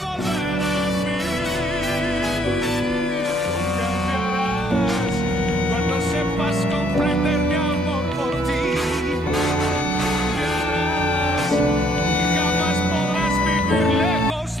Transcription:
0.15 B1 F#3 D4 B4 D5
0.75 C#4
1.32 D3 B3 E5
2.44 D3 B3 F#4 B4 D5
3.56 F#3 B3 F#4
4.13 A3 G5
4.69 F#2 F#3 A#3 E4 A#4 C#5 F#5
5.26 B3
5.78 E3 C#4
6.37 G3 E5
6.93 B1 F#3 B3 D4 B4 D5
7.49 F#3
8.05 E3 E4 B4
8.64 F#4
9.25 D2 D3 D4 A4 F#5
9.84 F#3
10.39 E3 D4 A4 G5
10.97 D3
11.49 D3 A3 D4 B4 D5 F#5
12.07 E3
12.63 F#3
13.14 G3 B5
13.69 A1 A3 C#4 E4 A4 C#5 A5
14.25 G3

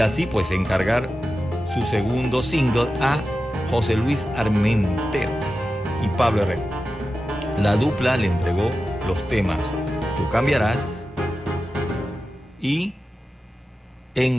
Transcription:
Already playing: G#3 G#4 G#5
0.06 C2, cowbell, high conga, low timbale, maracas
0.22 C4 C5 C6, low agogo, maracas
0.36 D#4 D#5 C6 D#6, cowbell, high conga, low agogo, maracas
0.51 C4 C5 C6 D6, high conga, maracas
0.65 D#6, cowbell, high conga, low timbale, low agogo, maracas
0.79 C2 D#3 D#4 D#5, cowbell, high conga, low conga, low agogo, maracas
0.94 G3 G4 G5, cowbell, high conga, low agogo, maracas
1.09 D#3 D#4 D#5, high conga, maracas
1.22 F2, cowbell, high conga, low timbale, low agogo, maracas
1.37 C4 C5 C6, high conga, maracas
1.52 F3 F4 F5, cowbell, low agogo, maracas
1.67 G5, high conga, maracas
1.80 G#3 G#4 G#5, cowbell, high conga, low timbale, low agogo, maracas
1.95 C2 F3 F4 F5, cowbell, high conga, maracas
2.09 cowbell, high conga, low agogo, maracas
2.24 G#3 G#4 G#5, high bongo, high conga, high timbale, low agogo, maracas
2.38 C2, cowbell, high conga, high timbale, maracas
2.52 C4 D#4 C5 C6, low bongo, low timbale, low agogo, maracas
2.67 D3, high conga, low agogo, maracas
2.81 D#3 D#4 G4 D#5, high conga, maracas
2.95 high conga, low timbale, low agogo, maracas
3.10 C2 D#3 G3 G4 A#4 C5, high conga, low conga, low agogo, maracas
3.25 G4 C5, high conga, low conga, low agogo, maracas
3.39 G3 G4 C5, high conga, maracas
3.53 F2 D#3 G4 A#4, high conga, low timbale, low agogo, maracas
3.68 F3 F4 F5, maracas
3.82 F3 F4 G#4 F5, high conga, low agogo, maracas
3.97 C3 G#3 D#4 G4 G#4 C5, maracas
4.11 high conga, low timbale, low agogo, maracas
4.26 C2 F3 F4 F5, maracas
4.40 D3, high conga, low agogo, maracas
4.54 C3 G#3 G#4 C5, high conga, low agogo, maracas
4.68 C2, high conga, low timbale, maracas
4.83 D#3 C4 D#4 D#5, low agogo, maracas
4.98 D3, high conga, low agogo, maracas
5.12 D#3 D#4 G4 D#5, high conga, maracas
5.27 high conga, low timbale, low agogo, maracas
5.41 G2 D#3 G3 G4 A#4 C5, high conga, low conga, low agogo, maracas
5.56 G4 C5, high conga, low conga, low agogo, maracas
5.70 G3 G4 C5, high conga, maracas
5.84 F2 D#3 G4 A#4, high conga, low timbale, low agogo, maracas
5.99 F3 F4 F5, high conga, maracas
6.13 F3 F4 G#4 F5, high conga, low agogo, maracas
6.28 C3 G#3 D#4 G4 G#4 C5, high conga, maracas
6.42 high conga, low timbale, low agogo, maracas
6.56 C2 F3 F4 F5, high conga, maracas
6.71 D3, high conga, low agogo, maracas
6.85 A#1 C3 G#3 G#4 C5, high conga, low agogo, maracas
6.99 C2, high conga, low timbale, maracas
7.14 D#3 C4 D#4 D#5, low agogo, maracas
7.29 D3 C4 F4, cowbell, high conga, low agogo, maracas
7.43 D#3 D#4 G4 D#5, high conga, maracas
7.57 cowbell, high conga, low timbale, low agogo, maracas
7.71 G2 D#3 G3 G4 A#4 C5, cowbell, high conga, low conga, low agogo, maracas
7.86 G4 C5, cowbell, high conga, low conga, low agogo, maracas
8.01 G3 G4 C5, high conga, maracas
8.14 F2 D#3 G4 A#4, cowbell, high conga, low timbale, low agogo, maracas
8.29 F3 F4 F5, maracas
8.43 F3 F4 G#4 F5, cowbell, high conga, low agogo, maracas
8.58 C3 G#3 D#4 G4 G#4 C5, maracas
8.72 cowbell, high conga, low timbale, low agogo, maracas
8.86 C2 F3 F4 F5, cowbell, high conga, maracas
9.01 D3, cowbell, high conga, low agogo, maracas
9.15 C3 G#3 G#4 C5, high conga, low agogo, maracas
9.30 C2, cowbell, high conga, low timbale, maracas
9.44 D#3 C4 D#4 D#5, low agogo, maracas
9.59 D3, cowbell, high conga, low agogo, maracas
9.72 D#3 D#4 G4 D#5, high conga, maracas
9.87 D#4 G#4, cowbell, high conga, low timbale, low agogo, maracas
10.02 C2 D#3 G3 G4 A#4 C5, cowbell, high conga, low conga, low agogo, maracas
10.16 cowbell, high conga, low conga, low agogo, maracas
10.30 G3 G4 G#4 C5, high conga, maracas
10.45 F2 D#3, cowbell, high conga, low timbale, low agogo, maracas
10.54 G4
10.59 F3 C4 F4 F5, maracas
10.74 F2 C3 F4 G4 G#4, cowbell, high conga, high timbale, maracas
11.17 F2 C3 F4 G4 G#4, cowbell, high conga, high timbale, maracas
11.45 F2 C3 F4 G4 G#4, cowbell, high conga, high timbale, maracas
11.74 F2 C3 F4 G4 G#4, cowbell, high conga, high timbale, maracas
11.88 C2 C3 G3 C4 D#4 G4 C5, low bongo, low conga, low timbale, maracas

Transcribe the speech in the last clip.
así pues encargar su segundo single a José Luis Armenteros y Pablo Herrero. La dupla le entregó los temas Tú cambiarás, y en